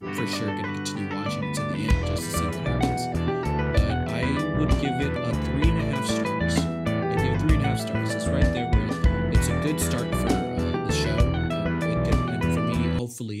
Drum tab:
CC |------------|x-----------|------------|------------|
HH |------------|--x-x-x-x-x-|x-x-x-x-x-x-|x-x-x-x-x-x-|
SD |------------|------o-----|------o-----|------o-----|
BD |------------|o-----------|o-----o-----|o-----------|

CC |------------|------------|------------|
HH |x-x-x-------|x-x-x-x-x-x-|x-x-x-x-x-x-|
SD |------o--o--|------o-----|------o-----|
BD |o-----o-o-o-|o-----------|o-----o-----|